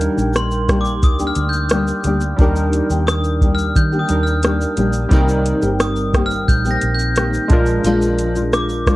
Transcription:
Already playing: D#3 G3 A#3 D4 D#4 G4 A#4
0.01 closed hi-hat, shaker
0.17 A#1 A#3 D4 G4, shaker
0.33 cross-stick, closed hi-hat, shaker
0.36 C6, shaker
0.51 shaker
0.68 G3 A#3 D4 G4, kick, cross-stick, closed hi-hat, shaker
0.81 D6
0.85 shaker
1.03 D2 D#6, kick, closed hi-hat, shaker
1.19 A#3 D4 G4, shaker
1.27 F6
1.36 D2, closed hi-hat, shaker
1.49 G6, shaker
1.54 shaker
1.70 G3 A#3 D4 G4, cross-stick, closed hi-hat, shaker
1.88 shaker
2.04 D2 G3 A#3 D4 G4, closed hi-hat, shaker
2.21 shaker
2.36 D#2 D#3 G3 A#3 D4 D#4 G4, kick, closed hi-hat, shaker
2.41 A#4
2.56 shaker
2.72 closed hi-hat, shaker
2.90 D#2 A#3 D4 G4, shaker
3.07 D#6, cross-stick, closed hi-hat, shaker
3.24 shaker
3.41 G3 A#3 D4 G4, kick, closed hi-hat, shaker
3.55 F6, shaker
3.60 shaker
3.76 D#3 G6, kick, closed hi-hat, shaker
3.92 A#3 D4 G4, shaker
3.99 D#6
4.08 D#2 G3 D4 D#4 A#4, closed hi-hat, shaker
4.23 F6, shaker
4.43 G3 A#3 D4 G4, cross-stick, closed hi-hat, shaker
4.61 shaker
4.76 A#1 G3 A#3 D4 G4, closed hi-hat, shaker
4.93 shaker
4.95 shaker
5.09 C2 C3 D#3 G3 A#3 C4 D#4 G4, kick, closed hi-hat, shaker
5.13 A#4, shaker
5.29 shaker
5.46 closed hi-hat, shaker
5.62 G1 A#3 C4 G4, shaker
5.80 D#6, cross-stick, closed hi-hat, shaker
5.96 shaker
6.13 D#3 A#3 C4 G4, kick, cross-stick, closed hi-hat, shaker
6.26 F6
6.30 shaker
6.33 shaker
6.48 A#1 G6, kick, closed hi-hat, shaker
6.65 A#3 C4 G4, shaker
6.70 A#6
6.81 A#1, closed hi-hat, shaker
6.94 G6
6.99 shaker
7.16 D#3 A#3 C4 G4, cross-stick, closed hi-hat, shaker
7.33 shaker
7.48 A#1 F3 G#3 D4 F4, kick, closed hi-hat, shaker
7.52 F4 A#4
7.66 shaker
7.68 shaker
7.84 A#1 A#2 F3 G#3 D4 F4, closed hi-hat, shaker
8.02 shaker
8.19 closed hi-hat, shaker
8.36 G#3 D4 F4, shaker
8.52 D6, cross-stick, closed hi-hat, shaker
8.69 shaker
8.86 F3 G#3 D4 F4, kick, cross-stick, closed hi-hat, shaker

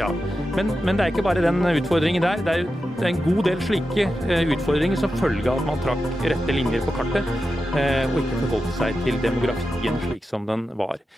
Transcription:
Already playing: G1 A#3 D4 G4
0.07 F3, low woodblock, shaker
0.23 G2
0.38 D3
0.53 G3, low woodblock, shaker
0.69 C3, shaker
0.84 G2, shaker
0.99 G2
1.15 F3, low woodblock, shaker
1.30 G2, shaker
1.45 D3, shaker
1.60 G3, low woodblock
1.76 C3, shaker
1.91 G2, shaker
2.06 G2
2.22 F3, low woodblock
2.37 G2, shaker
2.52 F1 F2 C4, shaker
2.68 C3
2.72 F4
2.83 C3, low woodblock
2.98 A#2, shaker
3.12 F2 G#4, shaker
3.29 F2, shaker
3.44 D#3, low woodblock
3.59 F2, shaker
3.75 C3, shaker
3.90 C3, low woodblock, shaker
4.05 A#2
4.21 F2, shaker
4.36 F2, shaker
4.51 D#3, low woodblock
4.67 F2
4.82 C3, shaker
4.97 C3, low woodblock, shaker
5.12 A#2
5.28 F2
5.43 F2, shaker
5.58 D#3, low woodblock, shaker
5.74 F2, shaker
5.89 C3
6.04 C3, low woodblock, shaker
6.20 A#2, shaker
6.35 F2, shaker
6.50 F2
6.66 D#3, low woodblock, shaker
6.81 F2, shaker
6.96 C3
7.12 C3, low woodblock
7.27 A#2, shaker
7.42 F2, shaker
7.58 F2
7.73 D#3, low woodblock
7.88 F2, shaker
8.03 C3, shaker
8.19 C3, low woodblock, shaker
8.34 A#2
8.49 F2, shaker
8.65 F2, shaker
8.80 D#3, low woodblock, shaker
8.95 F2
9.11 C3, shaker
9.26 C3, low woodblock, shaker
9.41 A#2
9.56 F2
9.72 F2, shaker
9.87 D#3, low woodblock, shaker
10.02 F2, shaker

